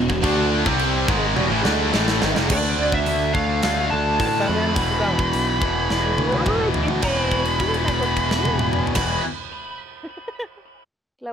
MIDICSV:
0, 0, Header, 1, 6, 480
1, 0, Start_track
1, 0, Tempo, 567108
1, 198, Time_signature, 4, 2, 24, 8
1, 9185, End_track
2, 0, Start_track
2, 0, Title_t, "Lead electric guitar"
2, 0, Program_c, 0, 29
2, 2138, Note_on_c, 0, 74, 96
2, 2487, Note_off_c, 0, 74, 0
2, 2490, Note_on_c, 0, 76, 84
2, 2827, Note_off_c, 0, 76, 0
2, 2830, Note_on_c, 0, 77, 86
2, 3302, Note_on_c, 0, 81, 102
2, 3324, Note_off_c, 0, 77, 0
2, 3543, Note_off_c, 0, 81, 0
2, 3553, Note_on_c, 0, 81, 104
2, 3785, Note_on_c, 0, 83, 98
2, 3799, Note_off_c, 0, 81, 0
2, 5434, Note_off_c, 0, 83, 0
2, 5955, Note_on_c, 0, 83, 86
2, 7495, Note_off_c, 0, 83, 0
2, 7581, Note_on_c, 0, 83, 80
2, 7784, Note_off_c, 0, 83, 0
2, 9185, End_track
3, 0, Start_track
3, 0, Title_t, "Distorted electric guitar"
3, 0, Program_c, 1, 30
3, 2815, Note_on_c, 1, 62, 84
3, 2832, Note_on_c, 1, 57, 77
3, 2842, Note_on_c, 1, 50, 66
3, 4008, Note_off_c, 1, 62, 0
3, 4016, Note_off_c, 1, 57, 0
3, 4021, Note_off_c, 1, 50, 0
3, 4734, Note_on_c, 1, 52, 80
3, 4753, Note_on_c, 1, 47, 71
3, 4766, Note_on_c, 1, 40, 74
3, 5924, Note_off_c, 1, 40, 0
3, 5928, Note_off_c, 1, 52, 0
3, 5938, Note_off_c, 1, 47, 0
3, 9185, End_track
4, 0, Start_track
4, 0, Title_t, "Distorted electric guitar"
4, 0, Program_c, 2, 30
4, 73, Note_on_c, 2, 40, 69
4, 77, Note_on_c, 2, 47, 72
4, 194, Note_off_c, 2, 47, 0
4, 195, Note_off_c, 2, 40, 0
4, 198, Note_on_c, 2, 50, 93
4, 202, Note_on_c, 2, 57, 107
4, 205, Note_on_c, 2, 62, 110
4, 549, Note_off_c, 2, 50, 0
4, 552, Note_off_c, 2, 57, 0
4, 553, Note_off_c, 2, 62, 0
4, 553, Note_on_c, 2, 48, 93
4, 559, Note_on_c, 2, 60, 104
4, 560, Note_on_c, 2, 55, 89
4, 907, Note_off_c, 2, 48, 0
4, 909, Note_off_c, 2, 60, 0
4, 910, Note_off_c, 2, 55, 0
4, 911, Note_on_c, 2, 44, 89
4, 914, Note_on_c, 2, 51, 88
4, 919, Note_on_c, 2, 56, 104
4, 1145, Note_off_c, 2, 44, 0
4, 1147, Note_off_c, 2, 51, 0
4, 1149, Note_off_c, 2, 56, 0
4, 1152, Note_on_c, 2, 40, 93
4, 1153, Note_on_c, 2, 47, 113
4, 1266, Note_off_c, 2, 40, 0
4, 1267, Note_off_c, 2, 47, 0
4, 1276, Note_on_c, 2, 45, 89
4, 1281, Note_on_c, 2, 52, 110
4, 1387, Note_off_c, 2, 45, 0
4, 1390, Note_off_c, 2, 52, 0
4, 1397, Note_on_c, 2, 50, 93
4, 1404, Note_on_c, 2, 57, 105
4, 1404, Note_on_c, 2, 62, 99
4, 1628, Note_off_c, 2, 50, 0
4, 1631, Note_off_c, 2, 57, 0
4, 1631, Note_off_c, 2, 62, 0
4, 1637, Note_on_c, 2, 45, 92
4, 1640, Note_on_c, 2, 52, 99
4, 1641, Note_on_c, 2, 57, 104
4, 1868, Note_off_c, 2, 45, 0
4, 1869, Note_off_c, 2, 52, 0
4, 1870, Note_off_c, 2, 57, 0
4, 1879, Note_on_c, 2, 44, 85
4, 1886, Note_on_c, 2, 51, 97
4, 1989, Note_off_c, 2, 44, 0
4, 1992, Note_off_c, 2, 51, 0
4, 2011, Note_on_c, 2, 41, 90
4, 2011, Note_on_c, 2, 48, 106
4, 2114, Note_off_c, 2, 41, 0
4, 2114, Note_off_c, 2, 48, 0
4, 2127, Note_on_c, 2, 50, 85
4, 2137, Note_on_c, 2, 57, 89
4, 2144, Note_on_c, 2, 62, 89
4, 3054, Note_off_c, 2, 50, 0
4, 3063, Note_off_c, 2, 57, 0
4, 3065, Note_on_c, 2, 50, 81
4, 3072, Note_off_c, 2, 62, 0
4, 3073, Note_on_c, 2, 57, 82
4, 3083, Note_on_c, 2, 62, 91
4, 4013, Note_off_c, 2, 50, 0
4, 4017, Note_off_c, 2, 57, 0
4, 4022, Note_off_c, 2, 62, 0
4, 4022, Note_on_c, 2, 40, 82
4, 4029, Note_on_c, 2, 47, 100
4, 4040, Note_on_c, 2, 52, 96
4, 4972, Note_off_c, 2, 40, 0
4, 4975, Note_off_c, 2, 47, 0
4, 4981, Note_off_c, 2, 52, 0
4, 4988, Note_on_c, 2, 40, 71
4, 4995, Note_on_c, 2, 47, 86
4, 5001, Note_on_c, 2, 52, 84
4, 5935, Note_off_c, 2, 40, 0
4, 5939, Note_off_c, 2, 47, 0
4, 5942, Note_off_c, 2, 52, 0
4, 5946, Note_on_c, 2, 40, 94
4, 5963, Note_on_c, 2, 47, 84
4, 5980, Note_on_c, 2, 52, 99
4, 7581, Note_off_c, 2, 40, 0
4, 7585, Note_on_c, 2, 40, 88
4, 7596, Note_off_c, 2, 47, 0
4, 7599, Note_on_c, 2, 47, 86
4, 7613, Note_off_c, 2, 52, 0
4, 7616, Note_on_c, 2, 52, 98
4, 7801, Note_off_c, 2, 40, 0
4, 7808, Note_off_c, 2, 47, 0
4, 7817, Note_off_c, 2, 52, 0
4, 9185, End_track
5, 0, Start_track
5, 0, Title_t, "Picked electric bass"
5, 0, Program_c, 3, 34
5, 84, Note_on_c, 3, 28, 84
5, 193, Note_off_c, 3, 28, 0
5, 198, Note_on_c, 3, 38, 97
5, 531, Note_off_c, 3, 38, 0
5, 561, Note_on_c, 3, 36, 105
5, 893, Note_off_c, 3, 36, 0
5, 917, Note_on_c, 3, 32, 99
5, 1139, Note_off_c, 3, 32, 0
5, 1157, Note_on_c, 3, 28, 97
5, 1267, Note_off_c, 3, 28, 0
5, 1271, Note_on_c, 3, 33, 91
5, 1384, Note_off_c, 3, 33, 0
5, 1403, Note_on_c, 3, 38, 106
5, 1622, Note_off_c, 3, 38, 0
5, 1640, Note_on_c, 3, 33, 99
5, 1860, Note_off_c, 3, 33, 0
5, 1883, Note_on_c, 3, 32, 105
5, 1990, Note_off_c, 3, 32, 0
5, 2005, Note_on_c, 3, 29, 94
5, 2111, Note_off_c, 3, 29, 0
5, 2116, Note_on_c, 3, 38, 94
5, 2334, Note_off_c, 3, 38, 0
5, 2358, Note_on_c, 3, 38, 86
5, 2575, Note_off_c, 3, 38, 0
5, 2599, Note_on_c, 3, 38, 85
5, 2816, Note_off_c, 3, 38, 0
5, 2831, Note_on_c, 3, 38, 89
5, 3051, Note_off_c, 3, 38, 0
5, 3084, Note_on_c, 3, 38, 88
5, 3298, Note_off_c, 3, 38, 0
5, 3324, Note_on_c, 3, 38, 89
5, 3538, Note_off_c, 3, 38, 0
5, 3552, Note_on_c, 3, 45, 86
5, 3771, Note_off_c, 3, 45, 0
5, 3803, Note_on_c, 3, 41, 90
5, 4018, Note_off_c, 3, 41, 0
5, 4028, Note_on_c, 3, 28, 99
5, 4249, Note_off_c, 3, 28, 0
5, 4286, Note_on_c, 3, 28, 83
5, 4499, Note_off_c, 3, 28, 0
5, 4527, Note_on_c, 3, 35, 85
5, 4740, Note_off_c, 3, 35, 0
5, 4752, Note_on_c, 3, 28, 94
5, 4972, Note_off_c, 3, 28, 0
5, 4997, Note_on_c, 3, 28, 88
5, 5214, Note_off_c, 3, 28, 0
5, 5231, Note_on_c, 3, 38, 85
5, 5451, Note_off_c, 3, 38, 0
5, 5470, Note_on_c, 3, 28, 87
5, 5691, Note_off_c, 3, 28, 0
5, 5709, Note_on_c, 3, 38, 83
5, 5930, Note_off_c, 3, 38, 0
5, 5949, Note_on_c, 3, 28, 85
5, 7493, Note_off_c, 3, 28, 0
5, 7583, Note_on_c, 3, 28, 84
5, 7785, Note_off_c, 3, 28, 0
5, 9185, End_track
6, 0, Start_track
6, 0, Title_t, "Drums"
6, 82, Note_on_c, 9, 36, 85
6, 166, Note_off_c, 9, 36, 0
6, 200, Note_on_c, 9, 52, 65
6, 201, Note_on_c, 9, 36, 111
6, 285, Note_off_c, 9, 52, 0
6, 286, Note_off_c, 9, 36, 0
6, 559, Note_on_c, 9, 36, 102
6, 644, Note_off_c, 9, 36, 0
6, 672, Note_on_c, 9, 52, 59
6, 757, Note_off_c, 9, 52, 0
6, 918, Note_on_c, 9, 36, 113
6, 1002, Note_off_c, 9, 36, 0
6, 1155, Note_on_c, 9, 48, 64
6, 1240, Note_off_c, 9, 48, 0
6, 1398, Note_on_c, 9, 38, 86
6, 1482, Note_off_c, 9, 38, 0
6, 1640, Note_on_c, 9, 38, 90
6, 1724, Note_off_c, 9, 38, 0
6, 1760, Note_on_c, 9, 38, 89
6, 1845, Note_off_c, 9, 38, 0
6, 1877, Note_on_c, 9, 38, 108
6, 1962, Note_off_c, 9, 38, 0
6, 2000, Note_on_c, 9, 38, 95
6, 2085, Note_off_c, 9, 38, 0
6, 2113, Note_on_c, 9, 49, 116
6, 2117, Note_on_c, 9, 36, 123
6, 2198, Note_off_c, 9, 49, 0
6, 2201, Note_off_c, 9, 36, 0
6, 2475, Note_on_c, 9, 36, 85
6, 2559, Note_off_c, 9, 36, 0
6, 2592, Note_on_c, 9, 46, 55
6, 2677, Note_off_c, 9, 46, 0
6, 2833, Note_on_c, 9, 36, 91
6, 2918, Note_off_c, 9, 36, 0
6, 3069, Note_on_c, 9, 46, 55
6, 3075, Note_on_c, 9, 38, 111
6, 3154, Note_off_c, 9, 46, 0
6, 3160, Note_off_c, 9, 38, 0
6, 3553, Note_on_c, 9, 36, 88
6, 3554, Note_on_c, 9, 46, 61
6, 3638, Note_off_c, 9, 36, 0
6, 3639, Note_off_c, 9, 46, 0
6, 4030, Note_on_c, 9, 46, 62
6, 4032, Note_on_c, 9, 36, 115
6, 4115, Note_off_c, 9, 46, 0
6, 4116, Note_off_c, 9, 36, 0
6, 4392, Note_on_c, 9, 36, 83
6, 4477, Note_off_c, 9, 36, 0
6, 4514, Note_on_c, 9, 46, 54
6, 4599, Note_off_c, 9, 46, 0
6, 4753, Note_on_c, 9, 36, 87
6, 4838, Note_off_c, 9, 36, 0
6, 4998, Note_on_c, 9, 38, 63
6, 5082, Note_off_c, 9, 38, 0
6, 5233, Note_on_c, 9, 48, 80
6, 5317, Note_off_c, 9, 48, 0
6, 5352, Note_on_c, 9, 48, 65
6, 5436, Note_off_c, 9, 48, 0
6, 5467, Note_on_c, 9, 47, 78
6, 5471, Note_on_c, 9, 36, 84
6, 5552, Note_off_c, 9, 47, 0
6, 5556, Note_off_c, 9, 36, 0
6, 5707, Note_on_c, 9, 43, 89
6, 5792, Note_off_c, 9, 43, 0
6, 5825, Note_on_c, 9, 43, 79
6, 5910, Note_off_c, 9, 43, 0
6, 5945, Note_on_c, 9, 49, 87
6, 5950, Note_on_c, 9, 36, 100
6, 6029, Note_off_c, 9, 49, 0
6, 6035, Note_off_c, 9, 36, 0
6, 6191, Note_on_c, 9, 36, 61
6, 6191, Note_on_c, 9, 49, 41
6, 6276, Note_off_c, 9, 36, 0
6, 6276, Note_off_c, 9, 49, 0
6, 6309, Note_on_c, 9, 57, 46
6, 6394, Note_off_c, 9, 57, 0
6, 6432, Note_on_c, 9, 36, 62
6, 6432, Note_on_c, 9, 49, 41
6, 6516, Note_off_c, 9, 36, 0
6, 6517, Note_off_c, 9, 49, 0
6, 6552, Note_on_c, 9, 57, 49
6, 6637, Note_off_c, 9, 57, 0
6, 6669, Note_on_c, 9, 49, 51
6, 6671, Note_on_c, 9, 36, 62
6, 6754, Note_off_c, 9, 49, 0
6, 6756, Note_off_c, 9, 36, 0
6, 6793, Note_on_c, 9, 57, 50
6, 6878, Note_off_c, 9, 57, 0
6, 6912, Note_on_c, 9, 36, 61
6, 6913, Note_on_c, 9, 49, 50
6, 6997, Note_off_c, 9, 36, 0
6, 6997, Note_off_c, 9, 49, 0
6, 7035, Note_on_c, 9, 38, 88
6, 7120, Note_off_c, 9, 38, 0
6, 7154, Note_on_c, 9, 48, 100
6, 7239, Note_off_c, 9, 48, 0
6, 7273, Note_on_c, 9, 47, 96
6, 7358, Note_off_c, 9, 47, 0
6, 7389, Note_on_c, 9, 45, 98
6, 7474, Note_off_c, 9, 45, 0
6, 7510, Note_on_c, 9, 43, 89
6, 7575, Note_on_c, 9, 49, 95
6, 7581, Note_on_c, 9, 38, 87
6, 7583, Note_on_c, 9, 36, 112
6, 7594, Note_off_c, 9, 43, 0
6, 7660, Note_off_c, 9, 49, 0
6, 7666, Note_off_c, 9, 38, 0
6, 7667, Note_off_c, 9, 36, 0
6, 9185, End_track
0, 0, End_of_file